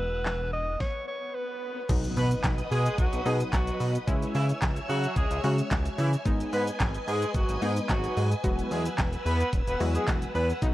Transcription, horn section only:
2.17 2.29 B3 medium
2.17 2.29 B4 medium
2.71 2.95 G#3 medium
2.71 2.94 G#4 medium
2.98 3.22 F#3 medium
2.98 3.21 F#4 medium
3.26 3.38 G#3 medium
3.26 3.38 G#4 medium
3.53 3.93 F#3 medium
3.53 3.92 F#4 medium
4.35 4.47 E3 medium
4.35 4.47 E4 medium
4.89 5.13 F#3 medium
4.89 5.12 F#4 medium
5.17 5.40 G#3 medium
5.17 5.40 G#4 medium
5.44 5.57 F#3 medium
5.44 5.56 F#4 medium
5.98 6.11 E3 medium
5.98 6.11 E4 medium
6.53 6.66 B3 medium
6.53 6.65 B4 medium
7.08 7.31 G#3 medium
7.08 7.31 G#4 medium
7.35 7.58 F#3 medium
7.35 7.58 F#4 medium
7.62 7.75 G#3 medium
7.62 7.74 G#4 medium
7.90 8.29 F#3 medium
7.90 8.29 F#4 medium
8.71 8.84 G#3 medium
8.71 8.84 G#4 medium
9.26 9.49 B3 medium
9.26 9.49 B4 medium
9.67 9.79 B3 medium
9.67 9.78 B4 medium
9.95 10.06 G#3 medium
9.95 10.06 G#4 medium
10.35 10.48 B3 medium
10.35 10.47 B4 medium

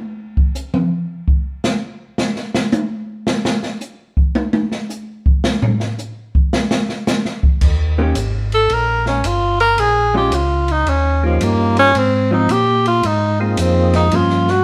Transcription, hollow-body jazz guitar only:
7.98 8.14 D#3 medium
7.98 8.14 A#3 medium
7.98 8.15 C#4 medium
7.98 8.15 G4 medium
10.14 10.31 G#3 medium
10.14 10.31 C#4 medium
10.14 10.31 F4 medium
12.31 12.48 F3 medium
12.31 12.48 C4 medium
12.31 12.48 D#4 medium
14.13 14.45 F3 medium
14.13 14.45 A#3 medium
14.13 14.46 C#4 medium

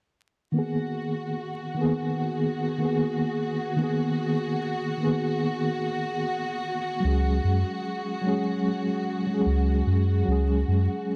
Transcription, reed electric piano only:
0.52 1.71 D#3 medium
0.52 1.72 A#3 medium
0.57 1.73 B3 medium
0.57 1.74 G#4 medium
1.75 2.74 D#3 medium
1.75 2.75 A#3 medium
1.79 2.76 B3 medium
1.79 2.77 G#4 loud
2.78 3.74 D#3 medium
2.78 3.75 A#3 medium
2.78 3.76 B3 medium
2.85 3.77 G#4 medium
3.76 4.95 D#3 medium
3.76 4.96 A#3 medium
3.81 4.97 B3 medium
3.81 4.99 G#4 medium
4.98 6.97 D#3 medium
4.98 6.99 A#3 medium
5.03 7.00 B3 medium
5.03 7.01 G#4 medium
7.00 8.19 F#3 medium
7.00 8.20 G#3 medium
7.05 8.21 C#4 medium
7.05 8.22 G#4 medium
8.22 9.22 F#3 medium
8.22 9.23 G#3 medium
8.27 9.24 C#4 medium
8.27 9.25 G#4 loud
9.27 10.22 F#3 medium
9.27 10.24 G#3 medium
9.31 10.25 C#4 medium
9.31 10.26 G#4 medium
10.25 11.15 F#3 medium
10.25 11.15 G#3 medium
10.30 11.15 C#4 medium
10.30 11.15 G#4 medium

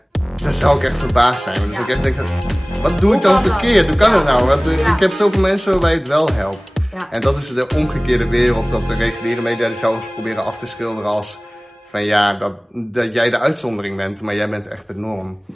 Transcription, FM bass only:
0.15 0.37 F1 loud
0.39 0.61 F1 loud
0.62 0.84 F2 loud
0.86 1.21 D#1 loud
1.95 2.16 F1 loud
2.18 2.40 F2 loud
2.42 2.63 F1 loud
2.65 3.10 F1 loud
3.36 3.58 G1 loud
3.60 3.91 F1 medium
3.93 4.15 D#1 loud
4.40 4.62 D#2 loud
4.64 4.99 C#2 loud
7.71 9.09 F1 loud

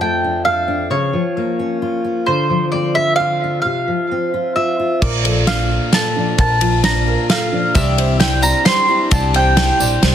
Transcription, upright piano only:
5.02 5.93 A#4 medium
5.25 5.92 A4 medium
5.48 6.14 D4 medium
5.93 6.84 A4 medium
6.16 6.83 D4 medium
6.38 7.06 A#4 medium
6.61 7.53 F4 medium
6.84 7.51 D4 medium
7.07 7.76 A#4 medium
7.30 7.75 A4 medium
7.52 7.75 D4 medium
7.75 8.42 D5 loud
7.97 8.64 C5 medium
8.20 8.87 E4 medium
8.43 9.10 D5 medium
8.66 9.33 C5 medium
8.89 9.56 E4 medium
9.12 9.79 D5 medium
9.35 10.01 C5 medium
9.57 10.14 E4 medium
9.80 10.14 D5 medium
10.02 10.14 C5 medium

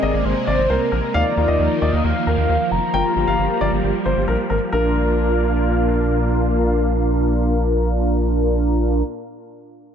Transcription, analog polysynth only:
0.00 0.35 C4 medium
0.00 0.35 G#4 medium
0.00 0.35 A#4 medium
1.14 1.34 D#4 medium
1.14 1.34 F4 medium
1.14 1.34 A#4 medium
1.37 2.14 D#4 medium
1.37 2.14 F4 medium
1.37 2.14 A#4 medium
2.94 3.13 F4 medium
2.94 3.13 G4 medium
2.94 3.13 A#4 medium
3.16 3.93 F4 medium
3.16 3.93 G4 medium
3.16 3.93 A#4 medium
4.73 9.02 D4 medium
4.73 9.02 F4 medium
4.73 9.02 A#4 medium

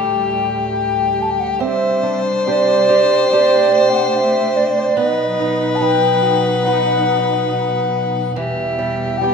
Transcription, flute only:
0.00 0.68 G5 medium
0.69 1.23 G5 medium
1.22 1.32 A5 medium
1.30 1.41 G5 medium
1.39 1.50 F#5 medium
1.48 1.61 G5 medium
1.59 2.20 E5 medium
2.46 3.27 D5 medium
3.31 3.91 D5 medium
3.89 3.95 G5 medium
3.93 4.08 F#5 medium
4.08 4.17 F#5 medium
4.15 4.57 E5 medium
4.56 4.66 D5 medium
4.64 4.71 E5 medium
4.69 4.81 D5 medium
4.80 4.86 C5 soft
4.84 4.99 D5 medium
4.98 5.76 D#5 medium
5.75 5.83 A5 medium
5.82 6.39 G5 medium
6.65 7.47 F#5 loud
7.50 8.32 F#5 medium
8.36 9.19 E5 medium
9.17 9.34 G5 medium

